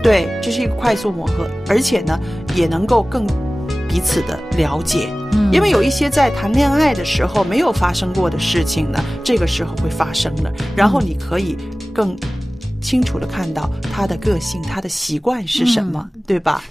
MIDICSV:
0, 0, Header, 1, 7, 480
1, 0, Start_track
1, 0, Tempo, 811140
1, 25, Time_signature, 4, 2, 24, 8
1, 8726, End_track
2, 0, Start_track
2, 0, Title_t, "Synth keys"
2, 0, Program_c, 0, 88
2, 28, Note_on_c, 0, 73, 111
2, 483, Note_off_c, 0, 73, 0
2, 514, Note_on_c, 0, 71, 91
2, 597, Note_off_c, 0, 71, 0
2, 752, Note_on_c, 0, 69, 88
2, 1685, Note_off_c, 0, 69, 0
2, 2181, Note_on_c, 0, 68, 86
2, 2420, Note_on_c, 0, 71, 96
2, 2430, Note_off_c, 0, 68, 0
2, 2879, Note_off_c, 0, 71, 0
2, 2905, Note_on_c, 0, 75, 103
2, 3386, Note_on_c, 0, 73, 109
2, 3399, Note_off_c, 0, 75, 0
2, 3469, Note_off_c, 0, 73, 0
2, 3623, Note_on_c, 0, 73, 87
2, 5279, Note_off_c, 0, 73, 0
2, 8726, End_track
3, 0, Start_track
3, 0, Title_t, "Tine electric piano"
3, 0, Program_c, 1, 4
3, 0, Control_c, 1, 64, 127
3, 6, Note_on_c, 1, 57, 65
3, 18, Note_on_c, 1, 64, 59
3, 26, Note_on_c, 1, 66, 57
3, 32, Control_c, 1, 64, 0
3, 38, Note_on_c, 1, 73, 74
3, 123, Control_c, 1, 64, 127
3, 1912, Note_off_c, 1, 57, 0
3, 1918, Note_off_c, 1, 64, 0
3, 1922, Note_off_c, 1, 66, 0
3, 1926, Note_on_c, 1, 59, 82
3, 1928, Note_off_c, 1, 73, 0
3, 1938, Note_on_c, 1, 63, 74
3, 1946, Note_on_c, 1, 66, 75
3, 1953, Control_c, 1, 64, 0
3, 1959, Note_on_c, 1, 73, 82
3, 2043, Control_c, 1, 64, 127
3, 3831, Note_off_c, 1, 59, 0
3, 3837, Note_off_c, 1, 63, 0
3, 3841, Note_off_c, 1, 66, 0
3, 3848, Note_off_c, 1, 73, 0
3, 3857, Note_on_c, 1, 57, 67
3, 3865, Note_on_c, 1, 61, 63
3, 3873, Control_c, 1, 64, 0
3, 3877, Note_on_c, 1, 68, 59
3, 3887, Note_on_c, 1, 71, 72
3, 3984, Control_c, 1, 64, 127
3, 5036, Note_off_c, 1, 57, 0
3, 5041, Note_off_c, 1, 61, 0
3, 5047, Note_off_c, 1, 68, 0
3, 5052, Note_off_c, 1, 71, 0
3, 5060, Note_on_c, 1, 57, 58
3, 5063, Note_on_c, 1, 61, 52
3, 5071, Note_on_c, 1, 68, 53
3, 5075, Note_on_c, 1, 73, 67
3, 5764, Note_off_c, 1, 57, 0
3, 5771, Note_on_c, 1, 57, 71
3, 5775, Note_off_c, 1, 61, 0
3, 5782, Note_off_c, 1, 68, 0
3, 5782, Note_on_c, 1, 61, 62
3, 5789, Note_off_c, 1, 73, 0
3, 5789, Note_on_c, 1, 68, 64
3, 5792, Control_c, 1, 64, 0
3, 5801, Note_on_c, 1, 71, 80
3, 5884, Control_c, 1, 64, 127
3, 7673, Note_off_c, 1, 57, 0
3, 7678, Note_off_c, 1, 61, 0
3, 7682, Note_off_c, 1, 68, 0
3, 7688, Note_off_c, 1, 71, 0
3, 7697, Note_on_c, 1, 57, 74
3, 7704, Note_on_c, 1, 61, 68
3, 7718, Note_on_c, 1, 68, 63
3, 7722, Note_on_c, 1, 73, 79
3, 8433, Note_on_c, 1, 83, 66
3, 8539, Note_off_c, 1, 83, 0
3, 8547, Note_on_c, 1, 81, 58
3, 8656, Note_off_c, 1, 81, 0
3, 8671, Note_on_c, 1, 80, 65
3, 8726, Note_off_c, 1, 57, 0
3, 8726, Note_off_c, 1, 61, 0
3, 8726, Note_off_c, 1, 68, 0
3, 8726, Note_off_c, 1, 73, 0
3, 8726, Note_off_c, 1, 80, 0
3, 8726, End_track
4, 0, Start_track
4, 0, Title_t, "Clean electric guitar"
4, 0, Program_c, 2, 27
4, 29, Note_on_c, 2, 54, 85
4, 34, Note_on_c, 2, 61, 80
4, 35, Note_on_c, 2, 64, 88
4, 39, Note_on_c, 2, 69, 97
4, 257, Note_off_c, 2, 69, 0
4, 264, Note_off_c, 2, 64, 0
4, 264, Note_on_c, 2, 69, 49
4, 267, Note_off_c, 2, 54, 0
4, 270, Note_off_c, 2, 61, 0
4, 271, Note_on_c, 2, 64, 45
4, 280, Note_on_c, 2, 61, 40
4, 983, Note_on_c, 2, 54, 88
4, 984, Note_off_c, 2, 61, 0
4, 984, Note_off_c, 2, 69, 0
4, 985, Note_off_c, 2, 64, 0
4, 986, Note_on_c, 2, 61, 87
4, 992, Note_on_c, 2, 64, 80
4, 995, Note_on_c, 2, 69, 92
4, 1698, Note_off_c, 2, 69, 0
4, 1705, Note_on_c, 2, 69, 52
4, 1709, Note_off_c, 2, 64, 0
4, 1715, Note_on_c, 2, 64, 50
4, 1718, Note_off_c, 2, 61, 0
4, 1720, Note_on_c, 2, 61, 47
4, 1732, Note_off_c, 2, 54, 0
4, 1945, Note_off_c, 2, 69, 0
4, 1947, Note_on_c, 2, 49, 101
4, 1950, Note_off_c, 2, 64, 0
4, 1952, Note_off_c, 2, 61, 0
4, 1955, Note_on_c, 2, 59, 106
4, 1958, Note_on_c, 2, 63, 103
4, 1960, Note_on_c, 2, 66, 116
4, 2182, Note_off_c, 2, 66, 0
4, 2186, Note_off_c, 2, 49, 0
4, 2189, Note_on_c, 2, 66, 49
4, 2190, Note_off_c, 2, 59, 0
4, 2192, Note_off_c, 2, 63, 0
4, 2200, Note_on_c, 2, 63, 47
4, 2207, Note_on_c, 2, 59, 40
4, 2907, Note_off_c, 2, 66, 0
4, 2908, Note_on_c, 2, 49, 83
4, 2909, Note_off_c, 2, 63, 0
4, 2914, Note_off_c, 2, 59, 0
4, 2916, Note_on_c, 2, 59, 83
4, 2917, Note_on_c, 2, 63, 88
4, 2924, Note_on_c, 2, 66, 94
4, 3621, Note_off_c, 2, 66, 0
4, 3626, Note_off_c, 2, 49, 0
4, 3628, Note_on_c, 2, 66, 49
4, 3630, Note_off_c, 2, 63, 0
4, 3638, Note_on_c, 2, 63, 47
4, 3643, Note_off_c, 2, 59, 0
4, 3645, Note_on_c, 2, 59, 39
4, 3864, Note_off_c, 2, 59, 0
4, 3866, Note_off_c, 2, 66, 0
4, 3866, Note_on_c, 2, 57, 89
4, 3868, Note_off_c, 2, 63, 0
4, 3871, Note_on_c, 2, 61, 91
4, 3876, Note_on_c, 2, 68, 88
4, 3876, Note_on_c, 2, 71, 86
4, 4103, Note_off_c, 2, 71, 0
4, 4105, Note_off_c, 2, 57, 0
4, 4107, Note_off_c, 2, 61, 0
4, 4109, Note_off_c, 2, 68, 0
4, 4110, Note_on_c, 2, 71, 48
4, 4116, Note_on_c, 2, 68, 43
4, 4125, Note_on_c, 2, 61, 43
4, 4824, Note_on_c, 2, 57, 95
4, 4827, Note_off_c, 2, 61, 0
4, 4830, Note_on_c, 2, 61, 95
4, 4832, Note_off_c, 2, 68, 0
4, 4834, Note_on_c, 2, 68, 89
4, 4835, Note_off_c, 2, 71, 0
4, 4837, Note_on_c, 2, 71, 99
4, 5546, Note_off_c, 2, 71, 0
4, 5549, Note_on_c, 2, 71, 51
4, 5551, Note_off_c, 2, 68, 0
4, 5554, Note_on_c, 2, 68, 47
4, 5561, Note_off_c, 2, 61, 0
4, 5563, Note_on_c, 2, 61, 43
4, 5566, Note_off_c, 2, 57, 0
4, 5780, Note_off_c, 2, 61, 0
4, 5783, Note_on_c, 2, 57, 80
4, 5786, Note_off_c, 2, 68, 0
4, 5786, Note_off_c, 2, 71, 0
4, 5787, Note_on_c, 2, 61, 92
4, 5793, Note_on_c, 2, 68, 95
4, 5795, Note_on_c, 2, 71, 97
4, 6019, Note_off_c, 2, 71, 0
4, 6023, Note_off_c, 2, 57, 0
4, 6025, Note_off_c, 2, 61, 0
4, 6026, Note_on_c, 2, 71, 57
4, 6028, Note_off_c, 2, 68, 0
4, 6037, Note_on_c, 2, 68, 44
4, 6040, Note_on_c, 2, 61, 41
4, 6265, Note_off_c, 2, 61, 0
4, 6265, Note_off_c, 2, 71, 0
4, 6268, Note_on_c, 2, 57, 65
4, 6270, Note_off_c, 2, 68, 0
4, 6272, Note_on_c, 2, 61, 68
4, 6279, Note_on_c, 2, 68, 69
4, 6283, Note_on_c, 2, 71, 73
4, 6736, Note_off_c, 2, 57, 0
4, 6739, Note_on_c, 2, 57, 79
4, 6742, Note_off_c, 2, 61, 0
4, 6749, Note_off_c, 2, 68, 0
4, 6749, Note_on_c, 2, 61, 90
4, 6756, Note_off_c, 2, 71, 0
4, 6756, Note_on_c, 2, 68, 93
4, 6767, Note_on_c, 2, 71, 87
4, 7702, Note_off_c, 2, 57, 0
4, 7704, Note_on_c, 2, 57, 94
4, 7706, Note_off_c, 2, 61, 0
4, 7707, Note_off_c, 2, 68, 0
4, 7713, Note_on_c, 2, 61, 90
4, 7714, Note_on_c, 2, 68, 94
4, 7715, Note_off_c, 2, 71, 0
4, 7718, Note_on_c, 2, 71, 99
4, 7943, Note_off_c, 2, 57, 0
4, 7943, Note_off_c, 2, 71, 0
4, 7948, Note_off_c, 2, 61, 0
4, 7948, Note_off_c, 2, 68, 0
4, 7950, Note_on_c, 2, 71, 53
4, 7961, Note_on_c, 2, 68, 50
4, 7968, Note_on_c, 2, 61, 45
4, 8186, Note_off_c, 2, 71, 0
4, 8189, Note_off_c, 2, 61, 0
4, 8190, Note_on_c, 2, 57, 64
4, 8192, Note_off_c, 2, 68, 0
4, 8196, Note_on_c, 2, 61, 59
4, 8200, Note_on_c, 2, 68, 66
4, 8206, Note_on_c, 2, 71, 61
4, 8661, Note_off_c, 2, 57, 0
4, 8663, Note_on_c, 2, 57, 88
4, 8664, Note_off_c, 2, 61, 0
4, 8671, Note_off_c, 2, 68, 0
4, 8671, Note_on_c, 2, 61, 87
4, 8679, Note_on_c, 2, 68, 78
4, 8681, Note_off_c, 2, 71, 0
4, 8686, Note_on_c, 2, 71, 88
4, 8726, Note_off_c, 2, 57, 0
4, 8726, Note_off_c, 2, 61, 0
4, 8726, Note_off_c, 2, 68, 0
4, 8726, Note_off_c, 2, 71, 0
4, 8726, End_track
5, 0, Start_track
5, 0, Title_t, "Accordion"
5, 0, Program_c, 3, 21
5, 0, Note_on_c, 3, 52, 74
5, 0, Note_on_c, 3, 57, 65
5, 0, Note_on_c, 3, 66, 73
5, 26, Note_on_c, 3, 61, 67
5, 1915, Note_off_c, 3, 57, 0
5, 1919, Note_off_c, 3, 52, 0
5, 1952, Note_on_c, 3, 51, 76
5, 1952, Note_on_c, 3, 59, 69
5, 3842, Note_off_c, 3, 66, 0
5, 3849, Note_off_c, 3, 51, 0
5, 3849, Note_off_c, 3, 59, 0
5, 3866, Note_on_c, 3, 47, 74
5, 3867, Note_on_c, 3, 57, 68
5, 3867, Note_on_c, 3, 68, 83
5, 5760, Note_off_c, 3, 61, 0
5, 5765, Note_off_c, 3, 47, 0
5, 5766, Note_off_c, 3, 57, 0
5, 5766, Note_off_c, 3, 68, 0
5, 8726, End_track
6, 0, Start_track
6, 0, Title_t, "Picked electric bass"
6, 0, Program_c, 4, 34
6, 26, Note_on_c, 4, 30, 99
6, 722, Note_off_c, 4, 30, 0
6, 749, Note_on_c, 4, 30, 94
6, 1132, Note_off_c, 4, 30, 0
6, 1228, Note_on_c, 4, 33, 91
6, 1419, Note_off_c, 4, 33, 0
6, 1462, Note_on_c, 4, 30, 94
6, 1655, Note_off_c, 4, 30, 0
6, 1703, Note_on_c, 4, 35, 89
6, 1896, Note_off_c, 4, 35, 0
6, 1949, Note_on_c, 4, 37, 109
6, 2140, Note_off_c, 4, 37, 0
6, 2184, Note_on_c, 4, 37, 98
6, 2568, Note_off_c, 4, 37, 0
6, 2674, Note_on_c, 4, 39, 90
6, 2958, Note_off_c, 4, 39, 0
6, 3152, Note_on_c, 4, 37, 92
6, 3341, Note_off_c, 4, 37, 0
6, 3384, Note_on_c, 4, 37, 96
6, 3576, Note_off_c, 4, 37, 0
6, 3625, Note_on_c, 4, 32, 86
6, 3817, Note_off_c, 4, 32, 0
6, 3871, Note_on_c, 4, 33, 101
6, 4564, Note_off_c, 4, 33, 0
6, 4594, Note_on_c, 4, 33, 83
6, 4782, Note_off_c, 4, 33, 0
6, 4824, Note_on_c, 4, 37, 91
6, 4920, Note_off_c, 4, 37, 0
6, 4948, Note_on_c, 4, 33, 74
6, 5043, Note_off_c, 4, 33, 0
6, 5188, Note_on_c, 4, 32, 83
6, 5282, Note_off_c, 4, 32, 0
6, 5310, Note_on_c, 4, 33, 88
6, 5403, Note_off_c, 4, 33, 0
6, 5549, Note_on_c, 4, 35, 88
6, 5643, Note_off_c, 4, 35, 0
6, 5672, Note_on_c, 4, 33, 80
6, 5765, Note_off_c, 4, 33, 0
6, 5789, Note_on_c, 4, 33, 96
6, 5979, Note_off_c, 4, 33, 0
6, 6032, Note_on_c, 4, 33, 90
6, 6220, Note_off_c, 4, 33, 0
6, 6274, Note_on_c, 4, 35, 90
6, 6462, Note_off_c, 4, 35, 0
6, 6513, Note_on_c, 4, 37, 90
6, 7204, Note_off_c, 4, 37, 0
6, 7235, Note_on_c, 4, 35, 86
6, 7422, Note_off_c, 4, 35, 0
6, 7477, Note_on_c, 4, 32, 93
6, 7663, Note_off_c, 4, 32, 0
6, 7710, Note_on_c, 4, 33, 96
6, 7899, Note_off_c, 4, 33, 0
6, 8070, Note_on_c, 4, 33, 87
6, 8163, Note_off_c, 4, 33, 0
6, 8190, Note_on_c, 4, 35, 92
6, 8379, Note_off_c, 4, 35, 0
6, 8432, Note_on_c, 4, 35, 75
6, 8620, Note_off_c, 4, 35, 0
6, 8671, Note_on_c, 4, 32, 84
6, 8726, Note_off_c, 4, 32, 0
6, 8726, End_track
7, 0, Start_track
7, 0, Title_t, "Drums"
7, 27, Note_on_c, 9, 36, 111
7, 28, Note_on_c, 9, 42, 97
7, 86, Note_off_c, 9, 36, 0
7, 87, Note_off_c, 9, 42, 0
7, 269, Note_on_c, 9, 42, 80
7, 328, Note_off_c, 9, 42, 0
7, 387, Note_on_c, 9, 36, 90
7, 446, Note_off_c, 9, 36, 0
7, 503, Note_on_c, 9, 42, 94
7, 512, Note_on_c, 9, 38, 112
7, 562, Note_off_c, 9, 42, 0
7, 571, Note_off_c, 9, 38, 0
7, 748, Note_on_c, 9, 36, 97
7, 754, Note_on_c, 9, 42, 80
7, 808, Note_off_c, 9, 36, 0
7, 813, Note_off_c, 9, 42, 0
7, 984, Note_on_c, 9, 42, 78
7, 1043, Note_off_c, 9, 42, 0
7, 1227, Note_on_c, 9, 42, 85
7, 1229, Note_on_c, 9, 36, 87
7, 1286, Note_off_c, 9, 42, 0
7, 1288, Note_off_c, 9, 36, 0
7, 1470, Note_on_c, 9, 42, 87
7, 1476, Note_on_c, 9, 38, 113
7, 1529, Note_off_c, 9, 42, 0
7, 1535, Note_off_c, 9, 38, 0
7, 1711, Note_on_c, 9, 42, 78
7, 1770, Note_off_c, 9, 42, 0
7, 1944, Note_on_c, 9, 42, 92
7, 1947, Note_on_c, 9, 36, 107
7, 2003, Note_off_c, 9, 42, 0
7, 2006, Note_off_c, 9, 36, 0
7, 2190, Note_on_c, 9, 42, 78
7, 2250, Note_off_c, 9, 42, 0
7, 2309, Note_on_c, 9, 36, 93
7, 2368, Note_off_c, 9, 36, 0
7, 2427, Note_on_c, 9, 42, 95
7, 2437, Note_on_c, 9, 38, 120
7, 2486, Note_off_c, 9, 42, 0
7, 2496, Note_off_c, 9, 38, 0
7, 2672, Note_on_c, 9, 36, 94
7, 2677, Note_on_c, 9, 42, 76
7, 2731, Note_off_c, 9, 36, 0
7, 2736, Note_off_c, 9, 42, 0
7, 2909, Note_on_c, 9, 42, 86
7, 2969, Note_off_c, 9, 42, 0
7, 3151, Note_on_c, 9, 42, 83
7, 3152, Note_on_c, 9, 36, 85
7, 3210, Note_off_c, 9, 42, 0
7, 3211, Note_off_c, 9, 36, 0
7, 3396, Note_on_c, 9, 42, 83
7, 3402, Note_on_c, 9, 38, 111
7, 3455, Note_off_c, 9, 42, 0
7, 3461, Note_off_c, 9, 38, 0
7, 3635, Note_on_c, 9, 42, 79
7, 3694, Note_off_c, 9, 42, 0
7, 3870, Note_on_c, 9, 42, 101
7, 3871, Note_on_c, 9, 36, 110
7, 3929, Note_off_c, 9, 42, 0
7, 3930, Note_off_c, 9, 36, 0
7, 4113, Note_on_c, 9, 42, 82
7, 4172, Note_off_c, 9, 42, 0
7, 4231, Note_on_c, 9, 36, 91
7, 4290, Note_off_c, 9, 36, 0
7, 4347, Note_on_c, 9, 42, 99
7, 4356, Note_on_c, 9, 38, 119
7, 4406, Note_off_c, 9, 42, 0
7, 4416, Note_off_c, 9, 38, 0
7, 4480, Note_on_c, 9, 38, 34
7, 4539, Note_off_c, 9, 38, 0
7, 4593, Note_on_c, 9, 36, 92
7, 4600, Note_on_c, 9, 42, 82
7, 4652, Note_off_c, 9, 36, 0
7, 4659, Note_off_c, 9, 42, 0
7, 4822, Note_on_c, 9, 42, 82
7, 4881, Note_off_c, 9, 42, 0
7, 5062, Note_on_c, 9, 42, 80
7, 5069, Note_on_c, 9, 36, 90
7, 5121, Note_off_c, 9, 42, 0
7, 5128, Note_off_c, 9, 36, 0
7, 5308, Note_on_c, 9, 42, 90
7, 5314, Note_on_c, 9, 38, 108
7, 5367, Note_off_c, 9, 42, 0
7, 5373, Note_off_c, 9, 38, 0
7, 5542, Note_on_c, 9, 42, 77
7, 5547, Note_on_c, 9, 36, 81
7, 5601, Note_off_c, 9, 42, 0
7, 5607, Note_off_c, 9, 36, 0
7, 5784, Note_on_c, 9, 42, 91
7, 5788, Note_on_c, 9, 36, 104
7, 5843, Note_off_c, 9, 42, 0
7, 5847, Note_off_c, 9, 36, 0
7, 5911, Note_on_c, 9, 42, 34
7, 5970, Note_off_c, 9, 42, 0
7, 6024, Note_on_c, 9, 42, 68
7, 6083, Note_off_c, 9, 42, 0
7, 6137, Note_on_c, 9, 42, 52
7, 6149, Note_on_c, 9, 36, 89
7, 6197, Note_off_c, 9, 42, 0
7, 6208, Note_off_c, 9, 36, 0
7, 6262, Note_on_c, 9, 42, 87
7, 6272, Note_on_c, 9, 38, 107
7, 6322, Note_off_c, 9, 42, 0
7, 6331, Note_off_c, 9, 38, 0
7, 6392, Note_on_c, 9, 42, 33
7, 6451, Note_off_c, 9, 42, 0
7, 6510, Note_on_c, 9, 36, 84
7, 6514, Note_on_c, 9, 42, 77
7, 6569, Note_off_c, 9, 36, 0
7, 6574, Note_off_c, 9, 42, 0
7, 6629, Note_on_c, 9, 42, 50
7, 6688, Note_off_c, 9, 42, 0
7, 6742, Note_on_c, 9, 42, 77
7, 6801, Note_off_c, 9, 42, 0
7, 6860, Note_on_c, 9, 42, 33
7, 6919, Note_off_c, 9, 42, 0
7, 6985, Note_on_c, 9, 42, 76
7, 7044, Note_off_c, 9, 42, 0
7, 7113, Note_on_c, 9, 42, 45
7, 7172, Note_off_c, 9, 42, 0
7, 7229, Note_on_c, 9, 42, 77
7, 7235, Note_on_c, 9, 38, 97
7, 7288, Note_off_c, 9, 42, 0
7, 7294, Note_off_c, 9, 38, 0
7, 7346, Note_on_c, 9, 42, 34
7, 7405, Note_off_c, 9, 42, 0
7, 7469, Note_on_c, 9, 42, 69
7, 7529, Note_off_c, 9, 42, 0
7, 7588, Note_on_c, 9, 42, 47
7, 7647, Note_off_c, 9, 42, 0
7, 7706, Note_on_c, 9, 42, 88
7, 7707, Note_on_c, 9, 36, 108
7, 7766, Note_off_c, 9, 42, 0
7, 7767, Note_off_c, 9, 36, 0
7, 7827, Note_on_c, 9, 42, 35
7, 7886, Note_off_c, 9, 42, 0
7, 7948, Note_on_c, 9, 42, 76
7, 8007, Note_off_c, 9, 42, 0
7, 8058, Note_on_c, 9, 42, 48
7, 8070, Note_on_c, 9, 36, 83
7, 8118, Note_off_c, 9, 42, 0
7, 8129, Note_off_c, 9, 36, 0
7, 8183, Note_on_c, 9, 42, 90
7, 8192, Note_on_c, 9, 38, 103
7, 8242, Note_off_c, 9, 42, 0
7, 8251, Note_off_c, 9, 38, 0
7, 8313, Note_on_c, 9, 42, 32
7, 8372, Note_off_c, 9, 42, 0
7, 8430, Note_on_c, 9, 36, 89
7, 8433, Note_on_c, 9, 42, 70
7, 8489, Note_off_c, 9, 36, 0
7, 8492, Note_off_c, 9, 42, 0
7, 8549, Note_on_c, 9, 42, 43
7, 8608, Note_off_c, 9, 42, 0
7, 8660, Note_on_c, 9, 42, 77
7, 8719, Note_off_c, 9, 42, 0
7, 8726, End_track
0, 0, End_of_file